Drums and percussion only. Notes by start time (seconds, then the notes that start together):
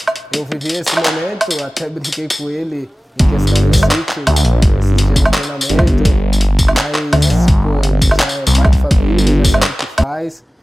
0.07 low woodblock
0.16 closed hi-hat
0.33 kick, closed hi-hat
0.52 kick
0.61 tambourine
0.65 tambourine
0.69 closed hi-hat, tambourine
0.74 tambourine
0.87 clap, closed hi-hat, tambourine
0.91 clap
0.93 clap
0.97 clap, low woodblock
0.99 clap
1.03 clap
1.05 clap, closed hi-hat
1.41 closed hi-hat, low woodblock
1.51 tambourine
1.59 closed hi-hat
1.77 kick, closed hi-hat
2.04 tambourine
2.12 closed hi-hat
2.30 kick, closed hi-hat, tambourine
3.19 kick, closed hi-hat
3.47 tambourine
3.56 closed hi-hat
3.73 kick, closed hi-hat, tambourine
3.83 low woodblock
3.91 clap, closed hi-hat
4.09 clap
4.27 closed hi-hat, low woodblock
4.36 tambourine
4.45 closed hi-hat
4.62 kick, closed hi-hat
4.98 closed hi-hat
5.16 kick, closed hi-hat, tambourine
5.25 low woodblock
5.34 clap, closed hi-hat
5.43 tambourine
5.61 tambourine
5.69 closed hi-hat
5.79 kick, low woodblock
5.87 kick, closed hi-hat
6.05 kick, closed hi-hat
6.33 tambourine
6.41 closed hi-hat
6.59 kick, closed hi-hat, tambourine
6.68 low woodblock
6.77 clap, closed hi-hat
6.95 clap
7.13 closed hi-hat, low woodblock
7.22 tambourine
7.30 closed hi-hat
7.48 kick, closed hi-hat
7.83 closed hi-hat
8.02 kick, closed hi-hat, tambourine
8.11 low woodblock
8.20 clap, closed hi-hat
8.29 tambourine
8.47 tambourine
8.55 closed hi-hat
8.65 kick, low woodblock
8.73 kick, closed hi-hat
8.91 kick, closed hi-hat
9.18 tambourine
9.27 closed hi-hat
9.44 kick, closed hi-hat, tambourine
9.54 low woodblock
9.62 clap, closed hi-hat
9.80 clap
9.98 closed hi-hat, low woodblock